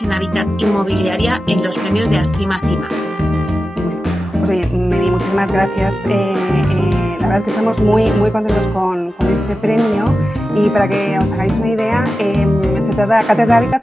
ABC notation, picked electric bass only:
X:1
M:4/4
L:1/16
Q:1/4=105
K:Cdor
V:1 name="Picked electric bass" clef=bass
F,,3 F,, z2 G,, z F,, z F, z2 G,, D,, E,, | F,, z E,, z3 E,,2 F,, z F, z F,,2 F,, z | B,,,3 B,,, z2 C,, z B,,, z B,, z2 D,, G,,, _A,,, | B,,, z B,,, z3 B,,,2 B,,,2 z B,,,2 z3 |
C,,3 z3 G,,,2 C, z2 C, z2 G,, B,,, | C,, z2 G,, z2 E,,2 C,, z C, z3 B,, B,,, |]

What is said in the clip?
en Hábitat Inmobiliaria en los premios de Asprima Sima. Bueno, pues oye, Meli, muchísimas gracias. Eh, eh, la verdad es que estamos muy, muy contentos con, este premio y para que os hagáis una idea, eh, se trata, Cátedra Habitat